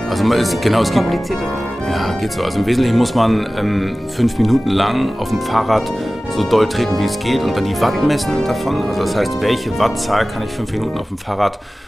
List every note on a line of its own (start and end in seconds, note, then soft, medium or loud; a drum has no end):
0.00 0.23 A#1 loud
0.00 0.27 A#2 loud
0.00 0.75 D4 loud
0.00 0.28 F4 loud
0.00 0.28 A#4 loud
0.07 0.16 F3 medium
0.07 0.15 A#3 medium
0.07 0.15 F4 medium
0.30 0.72 F2 loud
0.30 0.77 D3 loud
0.30 0.77 A#4 loud
0.30 0.77 D5 loud
0.30 concert bass drum medium
0.56 0.65 F3 medium
0.56 0.65 A#3 medium
0.56 0.65 F4 loud
0.56 snare medium
0.80 1.22 C#2 loud
0.80 1.26 F3 loud
0.80 1.26 C#4 loud
0.80 1.26 C#5 loud
0.80 1.14 F5 loud
0.80 concert bass drum loud
0.80 snare medium
0.80 crash soft
1.04 1.13 F3 loud
1.04 1.13 A#3 loud
1.04 1.13 F4 loud
1.29 1.71 C#2 loud
1.29 1.80 C#3 loud
1.29 2.24 F4 loud
1.29 1.75 A#4 loud
1.29 1.75 C#5 loud
1.29 concert bass drum medium
1.29 snare medium
1.54 1.63 F3 medium
1.54 1.63 A#3 medium
1.54 1.63 F4 medium
1.54 snare medium
1.67 snare medium
1.78 2.20 C#2 loud
1.78 2.28 G3 loud
1.78 2.25 D#5 loud
1.78 2.28 G5 loud
1.78 concert bass drum medium
1.78 snare medium
2.04 2.13 F3 medium
2.04 2.13 A#3 medium
2.04 2.13 F4 medium
2.27 2.70 C#2 loud
2.27 2.64 F3 medium
2.27 2.74 C#4 loud
2.27 2.74 C#5 loud
2.27 2.75 F5 loud
2.27 concert bass drum medium
2.53 2.62 F3 medium
2.53 2.62 A#3 medium
2.53 2.62 F4 medium
2.53 snare medium
2.77 3.19 D#2 medium
2.77 3.29 F3 loud
2.77 3.19 C4 medium
2.77 3.23 C#5 loud
2.77 3.23 F5 loud
2.77 concert bass drum medium
2.77 snare medium
2.77 crash soft
3.03 3.12 C4 medium
3.03 3.12 D#4 medium
3.03 3.12 G#4 medium
3.26 3.69 D#2 medium
3.26 4.26 D#3 medium
3.26 3.73 C4 loud
3.26 4.03 C5 medium
3.26 4.27 D#5 medium
3.26 concert bass drum medium
3.26 snare medium
3.52 3.62 C4 medium
3.52 3.62 D#4 medium
3.52 3.62 G#4 medium
3.52 snare medium
3.64 snare medium
3.76 4.18 D#2 medium
3.76 4.24 A#3 medium
3.76 concert bass drum medium
3.76 snare medium
4.03 4.11 A#3 medium
4.03 4.11 D#4 medium
4.03 4.12 G4 medium
4.26 4.67 A#1 medium
4.26 4.72 G3 medium
4.26 4.62 D#4 medium
4.26 4.73 G4 medium
4.26 4.72 G5 medium
4.26 concert bass drum medium
4.26 snare medium
4.52 4.61 A#3 medium
4.52 4.61 D#4 medium
4.52 4.61 G4 medium
4.74 5.12 G#1 loud
4.74 5.21 G#3 loud
4.74 5.71 F4 loud
4.74 5.25 G#4 loud
4.74 5.22 G#5 loud
4.74 concert bass drum medium
4.74 snare medium
4.74 crash medium
5.01 5.10 C4 medium
5.01 5.11 D#4 medium
5.01 5.11 G#4 medium
5.01 snare medium
5.25 5.66 D#2 loud
5.25 5.76 C4 loud
5.25 5.71 C5 loud
5.25 5.71 C6 loud
5.25 concert bass drum medium
5.50 5.59 C4 medium
5.50 5.59 D#4 medium
5.50 5.60 G#4 medium
5.50 snare medium
5.73 6.16 G1 loud
5.73 6.23 A#3 loud
5.73 6.23 D#4 loud
5.73 6.21 A#4 loud
5.73 6.21 A#5 loud
5.73 concert bass drum medium
5.73 snare medium
5.99 6.09 C#4 medium
5.99 6.08 D#4 medium
5.99 snare medium
6.23 6.65 G1 loud
6.23 6.75 A#3 loud
6.23 6.69 C#4 loud
6.23 6.70 A#4 loud
6.23 6.70 A#5 loud
6.23 concert bass drum medium
6.23 snare medium
6.49 6.58 C#4 medium
6.49 6.58 D#4 medium
6.61 snare medium
6.73 7.15 G#1 loud
6.73 7.23 G#3 loud
6.73 7.68 C4 loud
6.73 7.19 G#4 loud
6.73 7.20 G#5 loud
6.73 concert bass drum loud
6.73 snare medium
6.73 crash soft
6.98 7.07 C4 loud
6.98 7.07 D#4 loud
6.98 snare medium
7.22 7.64 D#2 loud
7.22 7.69 A#3 loud
7.22 7.72 A#4 loud
7.22 7.69 A#5 loud
7.22 concert bass drum medium
7.47 7.56 C4 loud
7.47 7.56 D#4 loud
7.47 snare medium
7.72 8.13 G#1 loud
7.72 8.23 G#3 loud
7.72 8.18 F4 loud
7.72 8.07 G#4 loud
7.72 8.18 G#5 loud
7.72 concert bass drum loud
7.72 snare loud
7.97 8.06 C4 loud
7.97 8.06 D#4 loud
7.97 snare medium
8.20 8.63 D#2 loud
8.20 8.73 G3 loud
8.20 10.19 D#4 loud
8.20 8.67 G4 loud
8.20 8.71 G5 loud
8.20 concert bass drum medium
8.20 snare medium
8.47 8.56 C4 loud
8.47 8.56 D#4 loud
8.59 snare medium
8.70 9.12 C2 loud
8.70 9.22 G#3 loud
8.70 9.20 G#4 loud
8.70 9.17 G#5 loud
8.70 concert bass drum loud
8.70 snare medium
8.70 crash soft
8.95 9.05 G#3 loud
8.95 9.04 D#4 loud
8.95 snare medium
9.20 9.61 C2 loud
9.20 9.54 C4 loud
9.20 9.70 C5 loud
9.20 9.66 C6 loud
9.20 concert bass drum medium
9.45 9.54 G#3 medium
9.45 9.54 D#4 medium
9.45 snare medium
9.69 10.11 C#2 loud
9.69 10.15 A#3 loud
9.69 10.15 A#4 loud
9.69 10.19 A#5 loud
9.69 concert bass drum loud
9.69 snare medium
9.94 10.03 G#3 medium
9.94 10.03 C#4 medium
9.94 10.04 F4 medium
9.94 snare medium
10.19 10.60 C#2 medium
10.19 10.65 G#3 medium
10.19 10.65 C#4 medium
10.19 10.66 G#4 loud
10.19 10.66 G#5 loud
10.19 concert bass drum medium
10.19 snare medium
10.44 10.53 G#3 medium
10.44 10.53 C#4 medium
10.44 10.53 F4 medium
10.56 snare medium
10.67 11.02 D#2 loud
10.67 11.02 D#3 loud
10.67 11.02 C4 medium
10.67 11.02 D#4 loud
10.67 11.02 D#5 loud
10.67 concert bass drum medium
10.67 snare medium
10.67 crash soft
10.93 11.02 G#3 medium
10.93 11.02 C4 medium
10.93 11.02 D#4 medium
10.93 snare medium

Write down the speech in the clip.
Also man ich ist, nicht, genau, es gibt kompliziert ist. ja, geht so. Also im Wesentlichen muss man ähm, fünf Minuten lang auf dem Fahrrad so doll treten, wie es geht und dann die Watt Okay. messen davon. Also das Okay. heißt, welche Wattzahl kann ich fünf Minuten auf dem Fahrrad